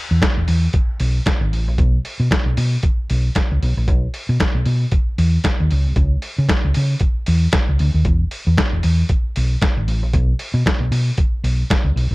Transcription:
0.11 E2
0.22 kick, snare, closed hi-hat
0.37 E1
0.48 E2, open hi-hat
0.73 kick, closed hi-hat
1.00 B1, open hi-hat
1.26 kick, snare, closed hi-hat
1.41 G#1
1.53 A1, open hi-hat
1.68 A#1
1.78 B1, kick, closed hi-hat
2.05 open hi-hat
2.20 B2
2.31 kick, snare, closed hi-hat
2.46 B1
2.57 B2, open hi-hat
2.83 kick, closed hi-hat
3.10 B1, open hi-hat
3.35 kick, snare, closed hi-hat
3.52 C#2
3.63 B1, open hi-hat
3.77 A#1
3.88 B1, kick, closed hi-hat
4.14 open hi-hat
4.29 B2
4.40 kick, snare, closed hi-hat
4.55 B1
4.66 B2, open hi-hat
4.92 kick, closed hi-hat
5.18 E2, open hi-hat
5.44 kick, snare, closed hi-hat
5.60 D#2
5.71 C#2, open hi-hat
5.87 C2
5.96 C#2, kick, closed hi-hat
6.22 open hi-hat
6.38 C#3
6.49 kick, snare, closed hi-hat
6.65 C#2
6.74 C#3, open hi-hat
7.00 kick, closed hi-hat
7.26 E2, open hi-hat
7.52 kick, snare, closed hi-hat
7.69 C#2
7.79 D2, open hi-hat
7.94 D#2
8.05 E1, kick, closed hi-hat
8.31 open hi-hat
8.47 E2
8.58 kick, snare, closed hi-hat
8.73 E1
8.83 E2, open hi-hat
9.09 kick, closed hi-hat
9.36 B1, open hi-hat
9.61 kick, snare, closed hi-hat
9.77 G#1
9.88 A1, open hi-hat
10.03 A#1
10.13 B1, kick, closed hi-hat
10.39 open hi-hat
10.54 B2
10.66 kick, snare, closed hi-hat
10.81 B1
10.91 B2, open hi-hat
11.18 kick, closed hi-hat
11.44 B1, open hi-hat
11.70 kick, snare, closed hi-hat
11.85 C#2
11.96 B1, open hi-hat
12.11 A#1

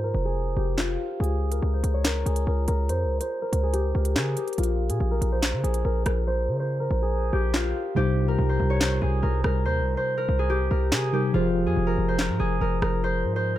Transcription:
Already playing: G#2 F4 G#4 C5
0.04 A#4
0.14 F1
0.25 G#4
0.57 F1 G4
0.77 F4, snare, clap
1.20 C#2 G#4, closed hi-hat
1.52 A#4, closed hi-hat
1.62 C#2
1.73 C5
1.84 C#2, closed hi-hat
1.94 C#5
2.05 A#4, snare, clap, closed hi-hat
2.26 C#2 G#4, closed hi-hat
2.36 closed hi-hat
2.47 C#2 A#4
2.68 C#2 A#4, closed hi-hat
2.89 F2 C5, closed hi-hat
3.05 C#2
3.21 C5, closed hi-hat
3.42 A#4
3.53 C#2, closed hi-hat
3.63 G#4
3.73 G4, closed hi-hat
3.95 C#2 A#4
4.05 closed hi-hat
4.16 C#3 G#4, snare, clap
4.37 G4, closed hi-hat
4.48 closed hi-hat
4.53 closed hi-hat
4.58 A#1 F4, closed hi-hat
4.63 closed hi-hat
4.89 A#2 G#4, closed hi-hat
5.00 A#1
5.11 A#4
5.21 A#1, closed hi-hat
5.32 C5
5.43 snare, clap, closed hi-hat
5.53 C#3
5.63 A#1 G#4, closed hi-hat
5.74 closed hi-hat
5.85 A#1 A#4
6.06 A#1 A#4, cross-stick, closed hi-hat
6.27 C5
6.48 C#3
6.59 C5
6.80 A#4
6.91 A#1
7.02 G#4
7.33 A#1 G4
7.54 F4, snare, clap
7.95 C2 C3 G3 D#4 G4 C5
8.28 A#4
8.39 C2
8.49 C5
8.60 C2
8.70 C#5
8.81 C5, snare, clap
9.01 C2 G#4
9.22 C2 A#4
9.44 C2 A#4, cross-stick
9.65 D#2 C5
9.81 C2
9.97 C5
10.18 A#4
10.29 C2
10.39 G#4
10.50 G4
10.70 C2 A#4
10.92 C3 G#4, snare, clap
11.13 C3 G3 D#4 G4 A#4
11.33 F1 F3 F4 G#4 C5
11.66 F2 G#4
11.77 F1
11.87 A#4
11.98 F1
12.08 C5
12.19 A#4, snare, clap
12.29 G#2
12.39 F1 G#4
12.61 F1 A#4
12.82 F1 A#4, cross-stick
13.04 C5
13.24 G#2
13.36 C5

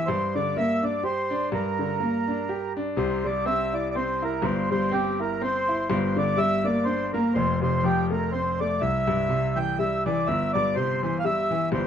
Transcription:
0.07 G2 C5
0.35 D3 D5
0.57 A#3 E5
0.83 D4 D5
1.04 G4 C5
1.30 D4
1.52 G2 A#4
1.79 D3
2.00 A#3
2.28 D4
2.49 G4
2.77 D4
2.97 C2 C3 C5
3.24 G3 D5
3.45 C4 E5
3.73 E4 D5
3.91 D5
3.95 C4 C5
4.22 E4 A#4
4.42 G1 G2 C5
4.71 G3 C5
4.91 C4 G4
5.20 E4 A#4
5.41 C4 C5
5.68 E4
5.90 G1 G2 C5
6.16 D3 D5
6.37 G3 E5
6.64 A#3 D5
6.85 D4 C5
7.13 A#3 A#4
7.34 F1 F2 C5
7.62 C3 C5
7.83 F3 G4
8.10 A3 A#4
8.32 C4 C5
8.60 A3 D5
8.81 C2 E5
9.07 G2
9.29 C3
9.56 E3 G5
9.79 G3 E5
10.06 E3 D5
10.27 G1 E5
10.53 G2 D5
10.75 C3 C5
11.03 E3 C5
11.20 F5
11.24 G3 E5
11.51 E3
11.72 G1 G2 C5

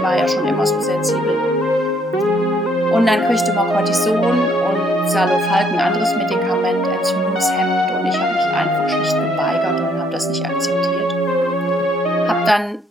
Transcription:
0.05 D#3 C4 G#4 C5
0.44 G#4
0.83 C5
1.09 A#4
1.61 C5
2.13 F3 G#4
2.66 C5
3.18 F5
3.70 D#5
4.22 C#4 C#5 D#5
4.75 D#5
5.27 G#5
5.79 F5
6.31 F#3 A#4
6.83 C#5
7.35 F#5
8.14 F5
8.39 D#3 C4 G#4 D#5
8.92 D#5
9.19 E5
9.44 E3 G4 D5
10.48 F3 C#4 G#4 C#5
11.27 C5
11.53 C#5
12.05 D#5
12.31 F5

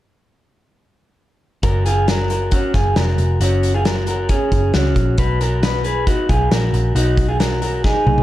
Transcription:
1.63 F#1 F#4 A#4, kick, closed hi-hat
1.86 F4 G#4, closed hi-hat
2.08 F#4 A#4, snare, closed hi-hat
2.30 F#4 A#4, closed hi-hat
2.51 C#4 F#4, kick, closed hi-hat
2.74 F#1 F4 G#4, kick, snare, closed hi-hat
2.96 F1 F#4 A#4, snare, closed hi-hat
3.18 F1, closed hi-hat
3.40 F#1 C#4 F#4, closed hi-hat
3.63 closed hi-hat
3.74 F4 G#4
3.85 F#4 A#4, snare, closed hi-hat
4.07 F#4 A#4, closed hi-hat
4.29 C#4 G#4, kick, closed hi-hat
4.52 F#1, kick, closed hi-hat
4.74 C#2 C#4 F#4, snare, closed hi-hat
4.96 A#1, kick, closed hi-hat
5.18 B1 F#4 B4, kick, closed hi-hat
5.41 F#4 A#4, closed hi-hat
5.63 F#4 B4, snare, closed hi-hat
5.84 G#4 B4, closed hi-hat
6.07 D#4 F#4, kick, closed hi-hat
6.29 B1 F4 G#4, kick, closed hi-hat
6.51 A#1 F#4 A#4, snare, closed hi-hat
6.73 A#1, closed hi-hat
6.95 B1 D#4 F#4, closed hi-hat
7.17 kick, closed hi-hat
7.28 F4 G#4
7.40 F#4 A#4, snare, closed hi-hat
7.62 F#4 A#4, closed hi-hat
7.84 D#4 G#4, kick, snare
8.07 B1, high tom
8.18 high tom

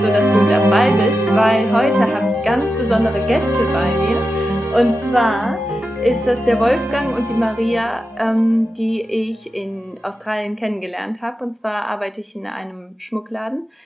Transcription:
Already playing: G#2 G4 C5 F5
0.07 G#3 D#5
0.20 C4 C5
0.33 G3 C5
0.46 D#4 D#5
0.60 G3 C5
0.73 G5
0.87 F3 G#4
0.99 G4
1.13 G#4
1.27 G3 F4 G5
1.40 G#4
1.54 F5
1.68 G#3 D#5
1.81 C4 C5
1.94 G3 C5
2.08 D#4 D#5
2.21 G3 C5
2.34 D#2 G4 C#5 G5
2.47 D#3 A#4
2.61 G4
2.74 A#4
2.88 G3 G5
3.01 A#4
3.14 D#5
3.28 A#3 C#5
3.41 C4 C5
3.54 C5
3.68 C#4 C#5
3.81 G3 C5
3.95 G5
4.08 D#3 A#4
4.21 G4
4.35 A#4
4.48 G3 G5
4.62 A#4
4.75 D#5
4.88 A#3 C#5
5.02 C4 C5
5.15 C5
5.29 C#4 C#5
5.42 G3 C5
5.55 C#2 F4 C5 G#5
5.69 D#3 G#4
5.82 F4 G#4
5.96 C5
6.09 F3 G#5
6.22 G#4
6.37 F5
6.49 G#3 D#5
6.62 C4 C#5
6.76 C5
6.89 C#4 D#5
7.03 F3
7.16 G#5
7.29 D#3 G#4
7.43 F4 G#4
7.57 C5
7.69 F3 G#5
7.83 G#4
7.97 F5
8.10 G#3 D#5
8.23 C4 C#5
8.37 C5
8.50 C#4 D#5
8.63 F3
8.77 A#2 G#4 C#5 G#5
8.90 A#4
9.03 G#4
9.17 A#4
9.29 G#3 G#5
9.44 A#4
9.57 F5
9.70 A#3 C#5
9.83 C5
9.97 C5
10.10 C#4 C#5
10.24 G#3
10.37 G#5
10.51 A#4
10.64 G#4
10.78 A#4
10.91 G#3 G#5
11.05 A#4
11.18 F5
11.31 A#3 C#5
11.45 C5
11.58 C5
11.71 C#4 C#5
11.85 G#3

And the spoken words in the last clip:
so, dass du dabei bist, weil heute habe ich ganz besondere Gäste bei mir. Und zwar ist das der Wolfgang und die Maria, ähm, die ich in Australien kennengelernt habe. Und zwar arbeite ich in einem Schmuckladen.